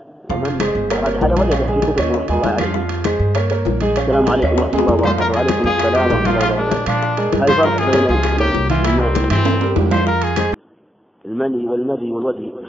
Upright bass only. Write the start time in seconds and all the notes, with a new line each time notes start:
0.29 F1
0.75 G1
1.21 A#1
1.98 D#2
2.29 D#2
2.43 F2
3.20 G2
3.66 A#1
4.42 D#2
4.73 D#2
4.88 F2
5.64 F2
6.10 A#1
6.86 A#2
7.33 G2
8.09 C#2
8.55 C2
9.30 G2
9.76 F2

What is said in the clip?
ومن أراد هذا وجده في كتبهم رحمة الله عليهم السلام عليكم ورحمة الله وبركاته. وعليكم السلام ورحمة الله وبركاته. هل فرق بين المني والمذي والودي